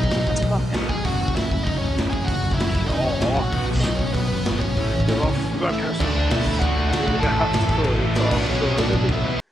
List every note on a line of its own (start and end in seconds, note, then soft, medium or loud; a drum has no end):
0.00 0.11 B1 medium
0.00 0.11 B2 medium
0.00 0.10 F#3 medium
0.00 0.38 D#4 medium
0.00 0.40 D#5 medium
0.00 kick medium
0.11 0.27 B1 medium
0.11 0.25 B2 medium
0.11 0.25 F#3 medium
0.11 snare loud
0.11 open hi-hat medium
0.26 0.42 B1 medium
0.26 0.41 B2 medium
0.26 0.41 F#3 medium
0.26 kick medium
0.42 0.58 B1 medium
0.42 0.57 B2 medium
0.42 0.57 F#3 medium
0.42 kick medium
0.42 open hi-hat medium
0.59 0.74 B1 medium
0.59 0.72 B2 medium
0.59 0.73 F#3 medium
0.73 1.04 B1 medium
0.73 0.88 B2 medium
0.73 0.89 F#3 loud
0.73 0.89 B3 loud
0.73 snare loud
0.73 open hi-hat medium
0.89 1.04 B2 medium
0.89 1.04 F#3 medium
0.89 1.04 G#4 medium
0.89 1.04 G#5 loud
0.89 kick medium
1.04 1.20 F#1 medium
1.04 1.20 F#2 medium
1.04 1.20 C#3 medium
1.04 1.21 F#3 loud
1.04 1.34 F#4 medium
1.04 1.35 F#5 medium
1.04 kick medium
1.04 open hi-hat medium
1.22 1.36 F#1 medium
1.22 1.35 F#2 medium
1.22 1.35 C#3 medium
1.28 kick medium
1.36 1.66 F#1 medium
1.36 1.50 F#2 medium
1.36 1.50 C#3 medium
1.36 1.66 E4 medium
1.36 1.68 E5 medium
1.36 snare loud
1.36 open hi-hat medium
1.51 1.66 F#2 medium
1.51 1.66 C#3 medium
1.51 kick medium
1.63 1.80 D#4 medium
1.63 1.77 D#5 medium
1.63 kick loud
1.63 open hi-hat medium
1.68 1.82 F#1 medium
1.68 1.82 F#2 medium
1.68 1.82 C#3 medium
1.78 1.96 C#4 medium
1.78 1.94 C#5 medium
1.83 1.98 C#2 medium
1.83 1.97 F#2 medium
1.83 1.97 C#3 medium
1.98 2.28 F#1 medium
1.98 2.12 F#2 loud
1.98 2.12 C#3 loud
1.98 2.13 F#3 loud
1.98 snare loud
1.98 open hi-hat medium
2.10 2.27 F#2 medium
2.10 2.27 C#3 medium
2.10 2.26 G#4 medium
2.10 2.26 G#5 loud
2.10 kick medium
2.24 2.42 F#2 medium
2.24 2.57 F#4 medium
2.24 2.54 F#5 loud
2.28 2.44 F#1 medium
2.28 2.43 C#3 medium
2.28 kick medium
2.28 open hi-hat medium
2.45 2.60 F#1 medium
2.45 2.57 F#2 medium
2.45 2.58 C#3 medium
2.52 2.87 E5 medium
2.52 kick medium
2.58 2.75 F#1 medium
2.58 2.73 F#2 medium
2.58 2.73 C#3 medium
2.58 2.88 E4 medium
2.58 snare loud
2.58 open hi-hat medium
2.74 2.90 F#1 medium
2.74 2.89 F#2 medium
2.74 2.89 C#3 medium
2.74 kick medium
2.88 3.05 F#1 medium
2.88 3.04 F#2 medium
2.88 3.05 C#3 medium
2.88 3.04 D#5 medium
2.88 kick medium
2.88 open hi-hat medium
2.92 3.06 D#4 medium
3.04 3.22 F#1 medium
3.04 3.19 F#2 medium
3.04 3.20 C#3 medium
3.04 3.22 C#4 medium
3.04 3.20 C#5 medium
3.21 3.52 A#1 medium
3.21 3.36 F#2 loud
3.21 3.36 C#3 loud
3.21 3.37 F#3 loud
3.21 snare loud
3.21 open hi-hat medium
3.35 3.51 F#2 medium
3.35 3.51 C#3 medium
3.35 3.65 F#5 loud
3.35 kick medium
3.39 3.67 F#4 medium
3.53 3.68 B1 medium
3.53 3.68 B2 medium
3.53 3.68 F#3 medium
3.53 3.68 B3 loud
3.53 kick loud
3.53 open hi-hat medium
3.69 3.84 B1 medium
3.69 3.83 B2 medium
3.69 3.83 F#3 medium
3.76 kick medium
3.80 3.96 D#5 medium
3.80 snare loud
3.80 open hi-hat medium
3.85 4.14 B1 medium
3.85 3.99 B2 medium
3.85 3.99 F#3 medium
3.85 3.99 D#4 medium
3.95 4.13 C#5 medium
3.95 kick medium
3.99 4.14 B2 medium
3.99 4.14 F#3 medium
3.99 4.14 C#4 medium
4.13 4.30 B1 medium
4.13 4.30 B3 medium
4.13 4.27 B4 medium
4.13 kick medium
4.13 open hi-hat medium
4.17 4.30 B2 medium
4.17 4.30 F#3 medium
4.28 4.45 F#1 medium
4.28 4.44 B2 medium
4.28 4.45 F#3 medium
4.28 4.59 B4 medium
4.33 4.60 B3 medium
4.45 4.76 G#1 medium
4.45 4.60 B2 loud
4.45 4.61 F#3 loud
4.45 4.61 B3 loud
4.45 snare loud
4.45 open hi-hat medium
4.60 4.76 B2 medium
4.60 4.76 F#3 medium
4.60 5.66 C#4 medium
4.60 5.65 C#5 medium
4.60 kick medium
4.76 4.92 A1 medium
4.76 4.91 A2 medium
4.76 4.91 E3 medium
4.76 4.92 A3 medium
4.76 kick medium
4.76 open hi-hat medium
4.92 5.07 A1 medium
4.92 5.06 A2 medium
4.92 5.06 E3 medium
5.00 kick medium
5.08 5.23 A1 medium
5.08 5.22 A2 medium
5.08 5.22 E3 medium
5.08 snare loud
5.08 open hi-hat medium
5.23 5.38 C#2 medium
5.23 5.38 A2 medium
5.23 5.38 E3 medium
5.23 kick medium
5.39 5.53 A2 medium
5.39 5.53 E3 medium
5.54 5.68 A2 medium
5.54 5.68 E3 medium
5.69 5.83 A2 loud
5.69 5.83 E3 loud
5.69 5.85 A3 loud
5.69 5.98 E4 medium
5.69 6.01 E5 medium
5.84 5.98 A2 medium
5.84 5.98 E3 medium
5.99 6.14 D2 loud
5.99 6.15 D3 medium
5.99 6.14 A3 medium
5.99 6.13 D4 loud
5.99 6.30 D4 medium
5.99 6.29 D5 medium
5.99 kick loud
5.99 crash loud
5.99 crash medium
6.14 6.29 D2 medium
6.14 6.29 D3 medium
6.14 6.30 A3 medium
6.14 6.30 D4 medium
6.30 6.44 B2 medium
6.30 6.47 D3 loud
6.30 6.45 A3 loud
6.30 6.45 D4 loud
6.30 6.59 E5 medium
6.30 snare loud
6.30 crash medium
6.34 6.62 E4 medium
6.46 6.60 D2 medium
6.46 6.59 D3 medium
6.46 6.60 A3 medium
6.46 6.61 D4 medium
6.46 kick medium
6.59 6.76 D2 medium
6.59 6.76 D3 medium
6.59 6.76 A3 medium
6.59 6.76 D4 loud
6.59 6.91 F#4 medium
6.59 6.89 F#5 medium
6.59 kick loud
6.59 crash medium
6.77 6.91 D2 medium
6.77 6.89 D3 medium
6.77 6.90 A3 medium
6.77 6.91 D4 medium
6.90 7.06 D2 medium
6.90 7.07 D3 loud
6.90 7.06 A3 loud
6.90 7.06 D4 loud
6.90 7.22 F#4 medium
6.90 7.24 F#5 loud
6.90 snare loud
6.90 crash medium
7.07 7.21 B1 medium
7.07 7.22 D3 medium
7.07 7.23 A3 medium
7.07 7.23 D4 loud
7.07 kick medium
7.20 7.37 A1 loud
7.20 7.38 A2 medium
7.20 7.38 E3 medium
7.20 7.81 A4 medium
7.20 7.80 A5 loud
7.20 kick loud
7.20 crash medium
7.24 7.37 A3 loud
7.38 7.54 A1 loud
7.38 7.53 A2 medium
7.38 7.53 E3 medium
7.38 7.53 A3 loud
7.53 7.69 F#2 medium
7.53 7.69 A2 medium
7.53 7.68 E3 loud
7.53 7.67 A3 loud
7.53 snare loud
7.53 crash medium
7.69 7.83 A1 medium
7.69 7.82 A2 medium
7.69 7.83 E3 medium
7.69 7.84 A3 medium
7.69 kick medium
7.84 7.99 A1 medium
7.84 8.00 A2 loud
7.84 8.00 E3 loud
7.84 7.99 A3 loud
7.84 kick medium
7.84 crash medium
8.00 8.15 A1 medium
8.00 8.15 A2 medium
8.00 8.16 E3 medium
8.00 8.16 A3 loud
8.15 8.31 A1 medium
8.15 8.31 A2 loud
8.15 8.31 E3 loud
8.15 8.31 A3 loud
8.15 8.46 D4 medium
8.15 8.49 D5 medium
8.15 snare loud
8.15 crash medium
8.31 8.46 B1 medium
8.31 8.47 B2 loud
8.31 8.47 F#3 loud
8.31 8.45 B3 loud
8.31 kick loud
8.31 crash loud
8.46 8.62 B1 loud
8.46 8.61 B2 medium
8.46 8.62 F#3 loud
8.46 8.62 B3 loud
8.46 8.78 C#4 medium
8.46 8.80 C#5 medium
8.46 crash medium
8.62 8.77 B1 medium
8.62 8.77 B2 medium
8.62 8.78 F#3 medium
8.62 8.76 B3 medium
8.77 8.93 A2 medium
8.77 8.91 B2 medium
8.77 8.92 F#3 loud
8.77 8.92 B3 loud
8.77 9.09 D4 medium
8.77 9.08 D5 medium
8.77 snare loud
8.77 crash medium
8.92 9.07 B1 medium
8.92 9.09 B2 medium
8.92 9.09 F#3 medium
8.92 9.07 B3 medium
8.92 kick medium
9.08 9.23 B1 loud
9.08 9.24 B2 medium
9.08 9.25 F#3 medium
9.08 9.25 B3 loud
9.08 kick loud
9.08 crash medium
9.13 9.40 E4 medium
9.13 9.40 E5 loud
9.25 9.38 B1 loud
9.25 9.40 B2 medium
9.25 9.40 F#3 medium
9.25 9.40 B3 medium